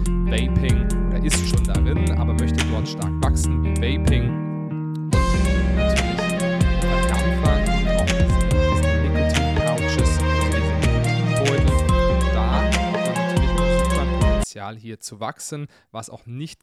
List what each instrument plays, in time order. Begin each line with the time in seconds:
Already playing: 808-style bass F1
0.06 clean electric guitar F3, closed hi-hat
0.27 808-style bass C2, clean electric guitar G3
0.38 closed hi-hat
0.48 clean electric guitar F3
0.69 808-style bass F1, clean electric guitar G#3, kick, closed hi-hat
0.90 clean electric guitar F3, closed hi-hat
1.32 808-style bass F2, clean electric guitar F3, clap
1.44 808-style bass F1, closed hi-hat
1.50 808-style bass F1, kick, closed hi-hat
1.57 closed hi-hat
1.65 closed hi-hat
1.75 808-style bass D#2, clean electric guitar D#3, kick, closed hi-hat
1.96 808-style bass D#2, clean electric guitar G3
2.07 closed hi-hat
2.17 clean electric guitar D#3
2.38 clean electric guitar A#3, closed hi-hat
2.59 clean electric guitar D#3, clap, closed hi-hat
2.81 808-style bass D#3
3.02 808-style bass D#2, clean electric guitar D#3, closed hi-hat
3.23 808-style bass D#2, kick, closed hi-hat
3.44 clean electric guitar D#3, closed hi-hat
3.65 clean electric guitar G3
3.76 closed hi-hat
3.86 clean electric guitar D#3
4.07 808-style bass A#2, clean electric guitar A#3, kick, closed hi-hat
4.29 clean electric guitar D#3
4.71 clean electric guitar D#3
5.13 808-style bass F1, string section F3 C4 F4 G4, clean electric guitar F3, violin section C5, kick, closed hi-hat, crash, impact
5.34 808-style bass C2, clean electric guitar G3
5.45 violin section C#5, closed hi-hat
5.55 clean electric guitar F3
5.76 clean electric guitar G#3, violin section D#5
5.97 clean electric guitar F3, violin section F5, clap, closed hi-hat
6.18 violin section D#5, cross-stick
6.30 closed hi-hat
6.39 clean electric guitar F3, violin section C#5, closed hi-hat
6.61 808-style bass F1, violin section C5, kick, closed hi-hat
6.82 clean electric guitar F3, violin section C5, closed hi-hat
7.03 808-style bass C2, clean electric guitar G3, closed hi-hat
7.09 closed hi-hat
7.14 violin section C#5, closed hi-hat
7.19 closed hi-hat
7.24 clean electric guitar F3
7.45 808-style bass F1, clean electric guitar G#3, violin section D#5, kick, closed hi-hat
7.66 clean electric guitar F3, violin section F5, closed hi-hat
7.87 violin section D#5
7.99 808-style bass F2, closed hi-hat
8.09 808-style bass F1, clean electric guitar F3, violin section C#5, clap
8.20 808-style bass G#1, kick
8.30 808-style bass F1, violin section C5, kick
8.41 closed hi-hat
8.51 808-style bass D#2, clean electric guitar D#3, string section D#3 D#4 G4 A#4, violin section C5, kick, closed hi-hat
8.72 808-style bass D#2, clean electric guitar G3
8.83 violin section C#5, closed hi-hat
8.93 clean electric guitar D#3
9.14 clean electric guitar A#3, violin section D#5
9.35 clean electric guitar D#3, violin section F5, clap, closed hi-hat
9.56 808-style bass D#3, violin section D#5, cross-stick
9.68 closed hi-hat
9.78 808-style bass D#2, clean electric guitar D#3, violin section C#5, closed hi-hat
9.99 808-style bass D#2, violin section C5, kick, closed hi-hat
10.20 clean electric guitar D#3, violin section C5, closed hi-hat
10.41 clean electric guitar G3, closed hi-hat
10.52 violin section C#5, closed hi-hat
10.62 clean electric guitar D#3
10.83 808-style bass A#2, clean electric guitar A#3, violin section D#5, kick, clap, closed hi-hat
11.04 clean electric guitar D#3, violin section F5, closed hi-hat
11.26 violin section D#5
11.37 closed hi-hat
11.46 clean electric guitar D#3, violin section C#5, clap
11.58 808-style bass D#2, kick
11.68 808-style bass D#2, violin section C5, kick, open hi-hat
11.79 closed hi-hat
11.89 808-style bass F1, string section F3 F4 C5, clean electric guitar F3, violin section C5, synth bell C6, kick, closed hi-hat
12.10 808-style bass C2, clean electric guitar G3
12.21 violin section C#5, closed hi-hat
12.31 clean electric guitar F3
12.52 clean electric guitar G#3, violin section D#5, synth bell A#5
12.73 clean electric guitar F3, violin section F5, clap, closed hi-hat
12.94 violin section D#5, cross-stick
13.06 closed hi-hat
13.15 clean electric guitar F3, violin section C#5, synth bell G#5, closed hi-hat
13.36 808-style bass F1, violin section C5, synth bell A#5, kick, closed hi-hat
13.58 clean electric guitar F3, violin section C5, synth bell C6, closed hi-hat
13.79 808-style bass C2, clean electric guitar G3, closed hi-hat
13.85 closed hi-hat
13.90 violin section C#5, closed hi-hat
13.95 closed hi-hat
14.00 clean electric guitar F3
14.21 808-style bass F1, clean electric guitar G#3, violin section D#5, synth bell A#5, kick, closed hi-hat